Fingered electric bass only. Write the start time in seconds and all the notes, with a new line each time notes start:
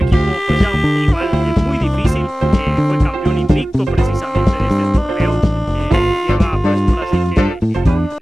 0.00 C2
0.12 D2
0.49 D2
0.74 D2
0.84 D3
1.33 D2
1.57 D2
1.81 C2
2.05 D2
2.42 D2
2.67 D2
2.78 D3
3.26 D2
3.50 D3
3.74 C3
3.88 F1
3.98 G1
4.35 G1
4.60 G1
4.71 G2
5.20 A1
5.44 A1
5.67 F1
5.92 G1
6.29 G1
6.53 G1
6.64 G2
7.13 F2
7.37 G2
7.62 A2
7.75 F1
7.86 E2